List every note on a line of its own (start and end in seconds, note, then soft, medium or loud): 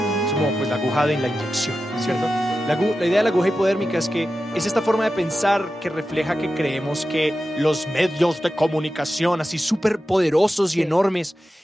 0.00 0.40 G#2 medium
0.00 0.40 G#3 medium
0.00 0.40 D#4 medium
0.00 0.39 G#4 loud
0.00 0.40 B4 medium
0.00 0.38 G#5 loud
0.36 0.87 A2 medium
0.36 1.16 D#4 loud
0.36 1.15 D#5 loud
0.87 1.36 C4 medium
0.87 1.36 F4 medium
0.87 1.37 C5 medium
1.14 1.42 G4 medium
1.14 1.41 G5 loud
1.39 1.90 C4 medium
1.39 1.90 F4 medium
1.39 1.92 F4 loud
1.39 1.90 C5 medium
1.39 1.93 F5 loud
1.93 2.48 A#2 medium
1.93 2.83 F#4 loud
1.93 2.83 F#5 loud
2.49 3.08 D#4 medium
2.49 3.08 F#4 medium
2.49 3.08 A#4 medium
2.81 3.15 D#4 medium
2.81 3.15 D#5 loud
3.12 3.80 C#4 medium
3.12 3.75 D#4 medium
3.12 3.75 F#4 medium
3.12 3.76 A#4 medium
3.12 3.81 C#5 loud
3.79 4.50 A#2 medium
3.79 6.09 D4 medium
3.79 6.09 D5 loud
4.52 5.27 F4 soft
4.52 5.27 G#4 medium
4.52 5.27 A#4 medium
5.30 6.05 F4 medium
5.30 6.05 G#4 soft
5.30 6.06 A#4 medium
6.09 9.84 D#2 medium
6.09 9.85 D#4 medium
6.09 9.85 D#5 loud
6.15 9.91 D#3 medium
6.23 9.98 D#4 medium
6.30 10.05 F#4 medium
6.37 10.12 A#4 medium
6.44 10.19 F#5 medium